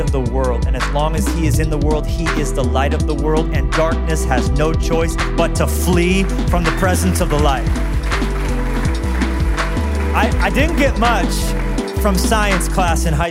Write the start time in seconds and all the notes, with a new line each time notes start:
Already playing: G3 D4 A4 B4
0.07 kick, closed hi-hat
0.26 B1, kick, closed hi-hat
0.44 closed hi-hat
0.62 G1, kick, closed hi-hat
0.81 clap, closed hi-hat
0.99 closed hi-hat
1.17 B1, closed hi-hat, high tom
1.27 snare
1.36 closed hi-hat
1.45 mid tom
1.53 E1 E3 B3 E4 G4, kick, closed hi-hat
1.63 tambourine
1.73 closed hi-hat
1.82 kick
1.90 E5, snare, closed hi-hat
2.09 kick
2.18 tambourine
2.27 E1 G4, clap, closed hi-hat
2.37 snare
2.46 closed hi-hat
2.63 D2 B3, closed hi-hat
2.91 snare
3.00 E4, kick, closed hi-hat
3.10 tambourine
3.18 G1, closed hi-hat
3.36 E4, snare, closed hi-hat
3.55 E1, kick
3.73 E5, clap, closed hi-hat
3.91 B1, snare, closed hi-hat
4.09 G4, closed hi-hat
4.37 snare
4.46 E1 B3, kick, closed hi-hat
4.56 tambourine
4.65 closed hi-hat
4.74 kick
4.83 E4, closed hi-hat
4.92 snare
5.01 kick
5.11 tambourine
5.19 E1 E4, clap, closed hi-hat
5.38 snare, closed hi-hat
5.56 D2 E5, closed hi-hat
5.93 G4, kick, snare, closed hi-hat
6.02 tambourine
6.11 G1, closed hi-hat
6.29 B3, closed hi-hat
6.39 snare
6.48 E1, kick, closed hi-hat
6.66 E4, clap, closed hi-hat
6.84 E2, closed hi-hat
6.94 snare
7.02 E4, closed hi-hat
7.21 E1, closed hi-hat
7.38 G1 G3 D4 E4 A4 B4, kick, closed hi-hat
7.49 tambourine
7.57 closed hi-hat
7.67 kick
7.75 E5, snare, closed hi-hat
7.94 kick
8.03 tambourine
8.12 G1 G4, clap, closed hi-hat
8.22 snare
8.30 closed hi-hat
8.48 F1 B3, closed hi-hat
8.76 snare
8.85 E4, kick, closed hi-hat
8.95 tambourine
9.03 B1, closed hi-hat
9.22 E4, snare, closed hi-hat
9.40 G1, kick
9.59 E5, clap, closed hi-hat
9.77 D2, snare, closed hi-hat
9.95 G4, closed hi-hat
10.23 snare
10.32 G1 B3, kick, closed hi-hat
10.41 tambourine
10.50 closed hi-hat
10.60 kick
10.68 E4, closed hi-hat
10.78 snare
10.87 kick
10.96 tambourine
11.05 G1 E4, clap, closed hi-hat
11.23 snare, closed hi-hat
11.41 F1 E5, closed hi-hat
11.78 G4, snare, closed hi-hat
11.88 tambourine
11.96 B1, closed hi-hat
12.15 B3, closed hi-hat
12.24 snare, tambourine
12.33 G1, closed hi-hat
12.43 tambourine
12.51 E4, clap, closed hi-hat
12.70 closed hi-hat
12.79 snare
12.88 B1 E4, closed hi-hat
13.06 closed hi-hat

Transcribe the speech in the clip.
of the world. And as long as He is in the world, He is the light of the world. And darkness has no choice but to flee from the presence of the light. I, I didn't get much from science class in high